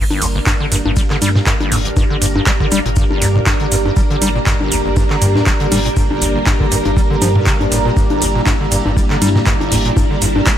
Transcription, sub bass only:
0.22 0.39 G1 medium
0.72 0.81 G1 medium
0.85 1.01 G1 medium
1.22 1.39 G2 loud
1.72 1.89 G1 medium
2.22 2.39 G1 loud
2.72 2.81 G1 medium
2.85 3.01 G1 medium
3.22 3.39 G2 medium
3.72 3.89 G1 loud
4.22 4.39 G1 medium
4.72 4.81 G1 medium
4.85 5.01 G1 medium
5.22 5.39 G2 medium
5.72 5.89 G1 medium
6.22 6.39 G1 loud
6.72 6.81 G1 loud
6.86 7.01 G1 medium
7.22 7.39 G2 loud
7.72 7.89 G1 medium
8.22 8.39 G1 loud
8.72 8.81 G1 medium
8.86 9.01 G1 medium
9.22 9.39 G2 loud
9.72 9.89 G1 medium
10.22 10.39 G1 loud

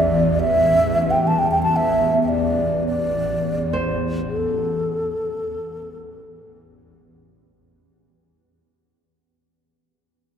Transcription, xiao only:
0.00 0.41 D5 medium
0.40 1.12 E5 medium
1.11 1.29 G5 medium
1.27 1.40 A5 medium
1.39 1.50 G5 medium
1.51 1.62 G5 medium
1.63 1.78 A5 medium
1.76 2.22 E5 medium
2.22 2.30 E5 medium
2.29 2.87 D5 medium
2.87 3.97 D5 medium
4.30 6.57 A4 medium

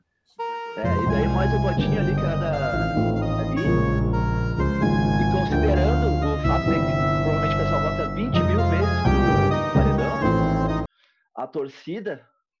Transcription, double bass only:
0.84 1.04 F2 soft
1.08 1.75 C2 medium
1.79 2.68 G1 medium
2.72 2.92 A1 soft
2.96 3.62 A1 medium
3.66 4.54 A#1 medium
4.58 4.78 C#2 soft
4.81 5.48 G#1 medium
5.52 6.40 D2 medium
6.44 6.64 C2 soft
6.67 8.26 G1 medium
8.34 9.01 F2 medium
9.05 9.25 C2 medium
9.29 9.48 G1 medium
9.76 9.95 C#2 medium
10.22 10.86 A1 medium

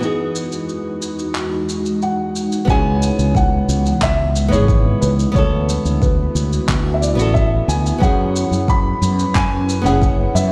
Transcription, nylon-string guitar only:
0.00 2.63 E3 medium
0.00 2.64 B3 medium
0.00 2.65 D#4 medium
0.00 2.65 F#4 medium
0.05 2.66 G#4 medium
2.65 4.47 B3 medium
2.65 4.48 C#4 medium
2.69 4.49 E4 medium
2.69 4.50 G#4 loud
4.48 5.29 B3 medium
4.48 5.30 D#4 medium
4.52 5.31 E4 medium
4.52 5.32 G#4 loud
5.32 7.13 B3 loud
5.32 7.15 E4 medium
5.36 7.16 F#4 medium
5.36 7.17 A4 loud
7.15 7.96 B3 medium
7.15 7.97 E4 medium
7.15 7.98 F#4 medium
7.22 7.99 A4 loud
7.98 9.80 B3 medium
7.98 9.81 C#4 medium
8.03 9.82 E4 medium
8.03 9.83 G#4 loud
9.82 10.51 B3 medium
9.82 10.51 C#4 medium
9.86 10.51 E4 medium
9.86 10.51 G#4 loud

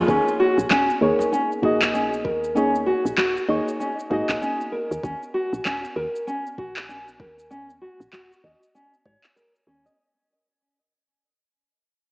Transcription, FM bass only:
0.09 0.20 D#2 loud
0.58 0.65 A#1 medium
0.70 0.91 D#1 loud
1.01 1.12 D#2 medium
1.63 2.27 A#1 medium
2.25 2.93 D#2 loud
3.05 3.13 A#1 medium
3.18 3.39 D#1 loud
3.49 3.60 D#2 medium
4.11 4.22 G#2 medium
4.29 4.36 A#1 loud
4.91 4.98 D#2 medium
5.04 5.14 D#2 medium
5.53 5.60 A#1 medium
5.65 5.86 D#1 loud
5.96 6.07 D#2 medium
6.58 7.21 A#1 medium
7.20 7.88 D#2 loud
8.00 8.07 A#1 medium
8.12 8.33 D#1 medium
8.44 8.55 D#2 medium
9.05 9.16 G#2 medium
9.67 9.88 D#2 medium

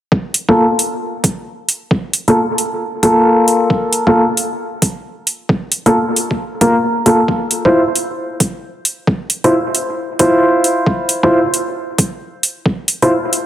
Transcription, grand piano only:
0.49 0.63 A#3 medium
0.49 0.63 F4 medium
0.49 0.63 A4 medium
2.28 2.35 A#3 medium
2.28 2.35 F4 medium
2.28 2.35 A4 medium
3.03 4.03 A#3 medium
3.03 4.03 F4 medium
3.03 4.03 A4 loud
4.07 4.21 A#3 medium
4.07 4.21 F4 medium
4.07 4.21 A4 medium
5.86 5.93 A#3 medium
5.86 5.93 F4 medium
5.86 5.93 A4 medium
6.61 6.74 A#3 medium
6.61 6.74 F4 medium
6.61 6.74 A#4 medium
7.06 7.19 A#3 medium
7.06 7.19 F4 medium
7.06 7.19 A4 medium
7.65 7.79 E4 medium
7.65 7.79 F4 medium
7.65 7.79 C5 medium
9.44 9.51 E4 medium
9.44 9.51 F4 medium
9.44 9.51 C5 medium
10.19 11.20 E4 medium
10.19 11.20 F4 medium
10.19 11.20 C5 loud
11.23 11.37 E4 medium
11.23 11.37 F4 medium
11.23 11.37 C5 medium
13.02 13.10 E4 medium
13.02 13.10 F4 medium
13.02 13.10 C5 medium

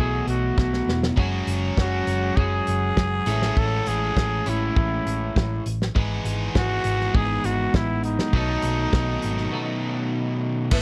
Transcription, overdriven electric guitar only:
0.00 1.16 B2 medium
0.00 1.15 F#3 medium
0.00 1.17 B3 medium
0.00 1.18 A4 medium
1.16 3.25 F#3 medium
1.16 3.26 C#4 medium
1.16 3.26 F#4 medium
1.20 3.29 G#4 medium
3.26 5.64 A2 medium
3.26 5.65 C#4 medium
3.26 5.65 E4 loud
3.26 5.66 A4 medium
5.95 8.32 G#3 medium
5.95 8.36 B3 medium
5.95 8.34 G#4 loud
8.33 10.70 B2 medium
8.33 10.71 D#3 medium
8.33 10.71 F#3 loud
8.33 10.71 B3 medium
8.33 10.72 D#4 loud
8.38 10.72 A4 loud
10.72 10.81 A2 medium

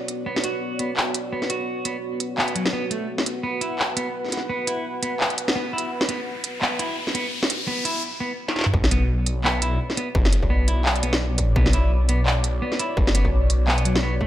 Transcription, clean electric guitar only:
0.26 0.42 B3 medium
0.44 0.78 F#4 medium
0.80 0.91 B3 medium
1.33 1.49 B3 medium
1.50 1.84 F#4 medium
1.85 1.96 B3 medium
2.38 2.54 B3 medium
2.55 2.67 F#3 medium
2.73 2.84 B3 loud
2.91 3.07 A3 medium
3.43 3.60 B3 medium
3.61 3.78 E4 medium
3.97 4.08 B3 medium
4.50 4.66 B3 medium
4.67 4.84 E4 medium
5.03 5.14 B3 medium
5.55 5.72 B3 medium
5.73 5.90 E4 medium
6.09 6.20 B3 medium
6.62 6.78 B3 medium
6.79 6.96 E4 medium
7.15 7.26 B3 medium
7.68 7.84 B3 medium
7.85 8.02 E4 medium
8.20 8.32 B3 medium
8.92 9.02 B3 medium
9.44 9.60 B3 medium
9.62 9.79 E4 medium
9.97 10.08 B3 medium
10.50 10.66 B3 medium
10.68 10.85 E4 medium
11.03 11.14 B3 medium
11.56 11.72 B3 medium
11.74 11.91 E4 medium
12.09 12.20 B3 medium
12.62 12.78 B3 medium
12.80 12.96 E4 medium
13.15 13.26 B3 medium
13.68 13.84 B3 medium
13.85 13.96 F#3 medium
14.03 14.14 B3 loud
14.21 14.27 A3 medium

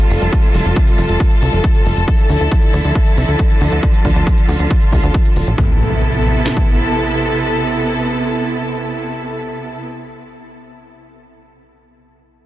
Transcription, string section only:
0.00 2.04 C3 medium
0.00 2.04 G3 medium
0.00 2.04 F4 medium
0.00 5.54 A4 medium
2.08 5.55 D3 medium
2.08 5.55 F3 medium
2.08 3.81 E4 medium
3.83 5.56 F4 medium
5.58 9.84 C3 medium
5.58 9.84 B3 medium
5.58 9.84 E4 medium
5.58 9.84 A4 medium

